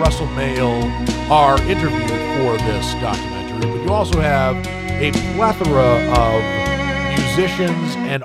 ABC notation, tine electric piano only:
X:1
M:4/4
L:1/8
Q:1/4=59
K:B
V:1 name="Tine electric piano" clef=bass
B, F B, F B, F B, F | F, F, F, F, F, F, F, F, |]